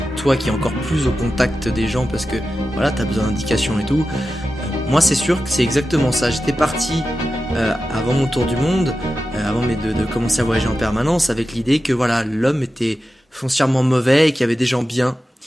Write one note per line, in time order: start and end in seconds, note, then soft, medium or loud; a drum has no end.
0.00 1.06 C2 medium
0.00 0.09 D#3 medium
0.00 1.04 G3 medium
0.00 1.04 D#4 medium
0.00 1.04 G4 medium
0.00 1.04 C5 medium
0.00 riser medium
0.13 0.20 C2 medium
0.13 0.21 C2 medium
0.13 0.24 D#3 medium
0.13 0.19 D#4 medium
0.13 0.21 D#4 soft
0.13 0.20 C5 medium
0.27 0.36 C2 medium
0.27 0.39 C3 medium
0.27 0.34 D#4 medium
0.27 0.36 C5 medium
0.27 0.36 G5 medium
0.43 0.51 C2 medium
0.43 0.52 C2 medium
0.43 0.54 D#3 medium
0.43 0.50 D#4 medium
0.43 0.51 G4 medium
0.43 0.51 D#5 medium
0.43 taiko mid medium
0.60 0.66 C2 medium
0.60 0.70 D#3 medium
0.60 0.67 D#4 medium
0.60 0.67 C5 medium
0.60 taiko mid medium
0.74 0.81 C2 medium
0.74 0.82 C2 medium
0.74 0.85 C3 medium
0.74 0.80 D#4 medium
0.74 0.81 C5 medium
0.74 0.82 G5 medium
0.74 taiko high medium
0.91 taiko low loud
1.05 1.12 C2 medium
1.05 5.98 C2 medium
1.05 1.13 C2 medium
1.05 1.16 C3 loud
1.05 5.91 G3 medium
1.05 1.27 G3 medium
1.05 5.91 D#4 medium
1.05 1.11 D#4 medium
1.05 1.27 D#4 medium
1.05 5.91 G4 medium
1.05 5.91 C5 medium
1.05 1.12 C5 medium
1.05 5.92 G5 medium
1.05 taiko loud
1.05 impact medium
1.21 1.27 C2 medium
1.21 1.32 G3 medium
1.21 1.27 D#4 soft
1.21 1.28 G4 medium
1.21 taiko mid medium
1.36 1.43 C2 medium
1.36 1.44 C2 medium
1.36 1.47 G3 medium
1.36 1.43 D#4 medium
1.36 1.44 D#4 soft
1.52 1.58 C2 medium
1.52 1.62 D#3 medium
1.52 1.58 D#4 medium
1.52 1.58 G4 medium
1.66 1.73 C2 medium
1.66 1.74 C2 medium
1.66 1.78 C3 loud
1.66 1.74 D#4 medium
1.66 1.72 C5 medium
1.81 1.89 C2 medium
1.81 1.93 D#3 medium
1.81 1.89 D#4 medium
1.81 1.88 G4 medium
1.96 2.04 C2 medium
1.96 2.05 C2 medium
1.96 2.08 C4 medium
1.96 2.03 D#4 soft
1.96 2.05 D#4 medium
2.12 2.19 C2 medium
2.12 2.23 C3 loud
2.12 2.19 D#4 medium
2.12 2.18 C5 medium
2.27 2.35 C2 medium
2.27 2.38 D#3 medium
2.27 2.49 G3 medium
2.27 2.49 D#4 medium
2.27 2.34 D#4 medium
2.27 2.34 G4 medium
2.42 2.50 C2 medium
2.42 2.53 G3 medium
2.42 2.49 D#4 medium
2.42 2.50 D#4 medium
2.57 2.65 C2 medium
2.57 2.69 C3 loud
2.57 2.65 D#4 medium
2.57 2.63 C5 medium
2.72 2.81 C2 medium
2.72 2.84 C4 medium
2.72 2.82 D#4 medium
2.72 2.79 G4 medium
2.87 2.95 C2 medium
2.87 2.96 C2 medium
2.87 2.99 C4 medium
2.87 2.94 D#4 medium
2.87 2.96 D#4 medium
3.03 3.11 C2 medium
3.03 3.14 C3 loud
3.03 3.12 D#4 medium
3.03 3.10 C5 medium
3.19 3.26 C2 medium
3.19 3.27 C2 medium
3.19 3.30 C4 medium
3.19 3.27 D#4 medium
3.19 3.26 G4 medium
3.36 taiko mid medium
3.49 3.57 C2 loud
3.49 3.57 C2 medium
3.49 3.58 C2 medium
3.49 3.61 C3 loud
3.49 3.71 G3 medium
3.49 3.71 D#4 medium
3.49 3.57 D#4 medium
3.49 3.56 C5 medium
3.49 taiko loud
3.66 3.73 C2 medium
3.66 3.75 G3 medium
3.66 3.72 D#4 medium
3.66 3.72 G4 medium
3.66 taiko mid medium
3.81 3.88 C2 medium
3.81 3.89 C2 medium
3.81 3.91 G3 medium
3.81 3.88 D#4 medium
3.97 4.04 C2 medium
3.97 4.07 D#3 medium
3.97 4.03 D#4 medium
3.97 4.03 G4 medium
4.12 4.18 C2 loud
4.12 4.19 C2 medium
4.12 4.22 C3 loud
4.12 4.18 D#4 loud
4.12 4.19 C5 medium
4.27 4.34 C2 medium
4.27 4.37 D#3 medium
4.27 4.35 D#4 medium
4.27 4.34 G4 medium
4.43 4.49 C2 medium
4.43 4.53 C4 medium
4.43 4.50 D#4 medium
4.57 4.65 C2 medium
4.57 4.68 C3 loud
4.57 4.64 D#4 medium
4.57 4.63 C5 loud
4.72 4.79 C2 medium
4.72 4.80 C2 medium
4.72 4.83 D#3 medium
4.72 4.94 G3 medium
4.72 4.94 D#4 medium
4.72 4.80 D#4 medium
4.72 4.79 G4 medium
4.87 4.95 C2 medium
4.87 4.99 G3 medium
4.87 4.93 D#4 medium
4.87 4.96 D#4 medium
5.03 5.10 C2 loud
5.03 5.11 C2 loud
5.03 5.14 C3 loud
5.03 5.11 D#4 loud
5.03 5.10 C5 medium
5.19 5.26 C2 medium
5.19 5.29 C4 medium
5.19 5.25 D#4 medium
5.19 5.25 G4 medium
5.35 5.41 C2 medium
5.35 5.42 C2 medium
5.35 5.45 C4 medium
5.35 5.41 D#4 medium
5.35 5.42 D#4 medium
5.50 5.57 C2 loud
5.50 5.60 C3 loud
5.50 5.56 D#4 loud
5.50 5.57 C5 medium
5.66 5.72 C2 medium
5.66 5.73 C2 medium
5.66 5.75 C4 medium
5.66 5.72 D#4 medium
5.66 5.72 G4 medium
5.81 taiko mid medium
5.95 10.55 D#1 medium
5.95 6.03 D#2 loud
5.95 6.05 D#3 loud
5.95 6.17 F#3 medium
5.95 10.55 A#3 loud
5.95 10.51 D#4 loud
5.95 6.17 D#4 loud
5.95 6.03 D#4 loud
5.95 10.55 F#4 loud
5.95 10.55 A#4 medium
5.95 6.04 A#4 loud
5.95 10.52 F#5 medium
5.95 taiko loud
6.12 6.19 D#2 medium
6.12 6.21 A#3 medium
6.12 6.18 D#4 medium
6.12 6.19 F#4 medium
6.12 taiko mid medium
6.27 6.33 D#2 medium
6.27 6.34 D#2 medium
6.27 6.37 A#3 medium
6.27 6.34 D#4 medium
6.43 6.49 D#2 medium
6.43 6.52 F#3 medium
6.43 6.49 D#4 medium
6.43 6.49 F#4 medium
6.58 6.64 D#2 loud
6.58 6.65 D#2 loud
6.58 6.67 D#3 loud
6.58 6.64 D#4 loud
6.58 6.65 A#4 loud
6.72 6.80 D#2 medium
6.72 6.82 F#3 medium
6.72 6.79 D#4 medium
6.72 6.80 F#4 medium
6.88 6.95 D#2 medium
6.88 6.96 D#2 medium
6.88 6.94 D#4 medium
6.88 6.98 D#4 medium
6.88 6.95 D#4 medium
7.04 7.11 D#2 loud
7.04 7.13 D#3 loud
7.04 7.10 D#4 loud
7.04 7.10 A#4 loud
7.18 7.25 D#2 medium
7.18 7.26 D#2 medium
7.18 7.40 F#3 medium
7.18 7.28 F#3 medium
7.18 7.40 D#4 medium
7.18 7.25 D#4 medium
7.18 7.25 F#4 medium
7.34 7.41 D#2 medium
7.34 7.43 A#3 medium
7.34 7.40 D#4 medium
7.34 7.41 D#4 medium
7.49 7.55 D#2 loud
7.49 7.56 D#2 loud
7.49 7.59 D#3 loud
7.49 7.57 D#4 loud
7.49 7.55 A#4 loud
7.64 7.71 D#2 medium
7.64 7.74 D#4 medium
7.64 7.72 D#4 medium
7.64 7.70 F#4 medium
7.80 7.86 D#2 medium
7.80 7.87 D#2 medium
7.80 7.86 D#4 medium
7.80 7.87 D#4 medium
7.80 7.90 D#4 medium
7.95 8.01 D#2 loud
7.95 8.05 D#3 loud
7.95 8.01 D#4 loud
7.95 8.02 A#4 loud
8.10 8.17 D#2 medium
8.10 8.18 D#2 medium
8.10 8.17 D#4 medium
8.10 8.20 D#4 medium
8.10 8.16 F#4 medium
8.26 taiko mid medium
8.40 8.47 D#2 loud
8.40 8.48 D#2 loud
8.40 8.51 D#3 loud
8.40 8.62 F#3 medium
8.40 8.47 D#4 loud
8.40 8.63 D#4 medium
8.40 8.46 A#4 loud
8.40 taiko loud
8.56 8.63 D#2 medium
8.56 8.66 A#3 medium
8.56 8.62 D#4 medium
8.56 8.63 F#4 medium
8.56 taiko mid medium
8.71 8.78 D#2 medium
8.71 8.81 A#3 medium
8.71 8.77 D#4 medium
8.71 8.78 D#4 medium
8.86 8.93 D#2 medium
8.86 8.97 F#3 medium
8.86 8.93 D#4 medium
8.86 8.93 F#4 medium
9.00 9.08 D#2 loud
9.00 9.09 D#2 loud
9.00 9.12 D#3 loud
9.00 9.07 D#4 loud
9.00 9.08 A#4 loud
9.16 9.24 D#2 medium
9.16 9.28 F#3 medium
9.16 9.22 D#4 medium
9.16 9.23 F#4 medium
9.31 9.39 D#2 medium
9.31 9.38 D#4 medium
9.31 9.43 D#4 medium
9.46 9.54 D#2 medium
9.46 9.58 D#3 loud
9.46 9.52 D#4 medium
9.46 9.53 A#4 loud
9.61 9.69 D#2 medium
9.61 9.70 D#2 medium
9.61 9.85 F#3 medium
9.61 9.73 F#3 medium
9.61 9.68 D#4 medium
9.61 9.85 D#4 medium
9.61 9.69 F#4 medium
9.78 9.84 D#2 medium
9.78 9.88 A#3 medium
9.78 9.84 D#4 medium
9.93 10.00 D#2 medium
9.93 10.01 D#2 medium
9.93 10.04 D#3 loud
9.93 10.00 D#4 loud
9.93 9.99 A#4 medium
10.08 10.15 D#2 medium
10.08 10.15 D#4 medium
10.08 10.19 D#4 medium
10.08 10.14 F#4 medium
10.23 10.30 D#2 medium
10.23 10.31 D#2 medium
10.23 10.32 D#2 medium
10.23 10.29 D#4 medium
10.23 10.31 D#4 medium
10.23 10.34 D#4 medium
10.23 taiko high loud
10.38 10.46 D#2 medium
10.38 10.50 D#3 medium
10.38 10.45 D#4 medium
10.38 10.46 A#4 medium
10.38 taiko low-mid medium
10.54 10.89 C2 medium
10.54 10.89 C2 loud
10.54 10.81 C2 medium
10.54 10.90 C2 medium
10.54 10.81 G3 medium
10.54 10.81 D#4 medium
10.54 10.89 D#4 medium
10.54 10.90 C5 medium
10.54 10.89 G5 medium
10.54 taiko loud
10.54 impact medium